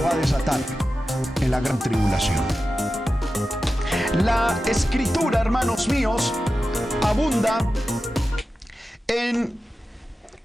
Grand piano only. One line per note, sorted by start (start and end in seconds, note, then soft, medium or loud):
0.11 1.91 D#3 medium
0.11 1.91 A#3 medium
0.11 1.91 C4 medium
0.11 1.91 D4 medium
0.11 1.91 G4 medium
1.94 2.34 G#3 loud
1.94 2.34 A#3 medium
1.94 2.34 C4 medium
1.94 2.34 D#4 medium
1.94 2.34 G5 loud
2.37 3.89 G#3 medium
2.37 3.89 A#3 medium
2.37 3.89 C4 medium
2.37 3.90 D#4 medium
3.92 4.17 F3 loud
3.92 4.17 G#3 medium
3.92 4.17 C4 medium
3.92 4.17 D#4 medium
3.92 4.17 G#4 loud
4.20 4.60 F3 loud
4.20 4.60 G#3 medium
4.20 4.60 C4 medium
4.20 4.60 D#4 medium
4.20 4.61 G4 loud
4.63 6.15 F3 medium
4.63 6.16 G#3 medium
4.63 6.16 C4 medium
4.63 6.16 D#4 medium
4.63 6.16 G4 medium
6.18 6.43 F3 loud
6.18 6.43 A#3 medium
6.18 6.44 C4 medium
6.18 6.44 D#4 medium
6.18 6.44 A#4 loud
6.46 6.86 F3 loud
6.46 6.87 A#3 medium
6.46 6.87 C4 medium
6.46 6.87 D#4 medium
6.46 6.87 G#4 loud
6.90 8.42 F3 medium
6.90 8.42 A#3 medium
6.90 8.42 C4 medium
6.90 8.42 D#4 medium
6.90 8.42 G#4 medium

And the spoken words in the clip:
va a desatar en la gran tribulación. La escritura, hermanos míos, abunda en,